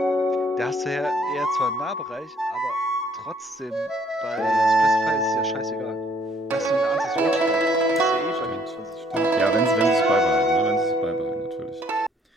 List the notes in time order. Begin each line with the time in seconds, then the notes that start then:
Already playing: F#3 C#4 F#4 A4 C#5
1.04 A5
1.23 B5
1.36 C#6
2.37 A5
2.54 B5
2.70 C#6
3.71 C#5
3.89 E5
4.07 E5
4.37 A2
4.42 A5
6.51 C#4 C#5
6.60 B4
6.65 C#4 C#5
6.99 A5
7.05 F#5
7.15 E3 E4
7.23 E5
7.27 C#5
7.33 E4 E5
7.41 E4
7.47 E4
7.54 E4
7.61 E4
7.67 E4
7.75 E4
7.81 E4
7.89 E4
8.00 F#4
9.11 E3 F#5
9.16 E4 E5
9.24 E4
9.32 E4
9.40 E4
9.46 E4
9.53 E4
9.58 E4
9.65 E4
9.81 E4 F#5
10.11 F#4
11.82 B4
11.89 A4 A5